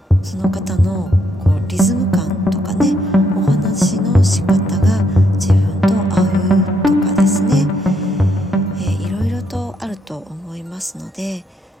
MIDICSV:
0, 0, Header, 1, 2, 480
1, 0, Start_track
1, 0, Tempo, 674157
1, 75, Time_signature, 4, 2, 24, 8
1, 7982, End_track
2, 0, Start_track
2, 0, Title_t, "Analog synth bass"
2, 0, Program_c, 0, 38
2, 74, Note_on_c, 0, 43, 94
2, 255, Note_off_c, 0, 43, 0
2, 314, Note_on_c, 0, 55, 94
2, 435, Note_off_c, 0, 55, 0
2, 556, Note_on_c, 0, 43, 70
2, 736, Note_off_c, 0, 43, 0
2, 798, Note_on_c, 0, 43, 71
2, 977, Note_off_c, 0, 43, 0
2, 1036, Note_on_c, 0, 43, 79
2, 1156, Note_off_c, 0, 43, 0
2, 1276, Note_on_c, 0, 55, 93
2, 1456, Note_off_c, 0, 55, 0
2, 1516, Note_on_c, 0, 54, 67
2, 1636, Note_off_c, 0, 54, 0
2, 1755, Note_on_c, 0, 55, 72
2, 1827, Note_off_c, 0, 55, 0
2, 1995, Note_on_c, 0, 62, 75
2, 2115, Note_off_c, 0, 62, 0
2, 2235, Note_on_c, 0, 55, 93
2, 2356, Note_off_c, 0, 55, 0
2, 2473, Note_on_c, 0, 50, 73
2, 2594, Note_off_c, 0, 50, 0
2, 2715, Note_on_c, 0, 54, 74
2, 2836, Note_off_c, 0, 54, 0
2, 2953, Note_on_c, 0, 43, 104
2, 3135, Note_off_c, 0, 43, 0
2, 3193, Note_on_c, 0, 55, 92
2, 3315, Note_off_c, 0, 55, 0
2, 3433, Note_on_c, 0, 43, 71
2, 3615, Note_off_c, 0, 43, 0
2, 3673, Note_on_c, 0, 43, 70
2, 3855, Note_off_c, 0, 43, 0
2, 3912, Note_on_c, 0, 43, 79
2, 4034, Note_off_c, 0, 43, 0
2, 4152, Note_on_c, 0, 55, 103
2, 4335, Note_off_c, 0, 55, 0
2, 4392, Note_on_c, 0, 54, 79
2, 4514, Note_off_c, 0, 54, 0
2, 4632, Note_on_c, 0, 55, 74
2, 4706, Note_off_c, 0, 55, 0
2, 4873, Note_on_c, 0, 62, 83
2, 4995, Note_off_c, 0, 62, 0
2, 5112, Note_on_c, 0, 55, 90
2, 5234, Note_off_c, 0, 55, 0
2, 5353, Note_on_c, 0, 50, 68
2, 5475, Note_off_c, 0, 50, 0
2, 5594, Note_on_c, 0, 54, 73
2, 5715, Note_off_c, 0, 54, 0
2, 5835, Note_on_c, 0, 43, 95
2, 6016, Note_off_c, 0, 43, 0
2, 6074, Note_on_c, 0, 55, 102
2, 6195, Note_off_c, 0, 55, 0
2, 6314, Note_on_c, 0, 43, 79
2, 6496, Note_off_c, 0, 43, 0
2, 6554, Note_on_c, 0, 43, 73
2, 6736, Note_off_c, 0, 43, 0
2, 6794, Note_on_c, 0, 43, 81
2, 6915, Note_off_c, 0, 43, 0
2, 7035, Note_on_c, 0, 55, 75
2, 7107, Note_off_c, 0, 55, 0
2, 7274, Note_on_c, 0, 55, 71
2, 7456, Note_off_c, 0, 55, 0
2, 7514, Note_on_c, 0, 43, 76
2, 7587, Note_off_c, 0, 43, 0
2, 7982, End_track
0, 0, End_of_file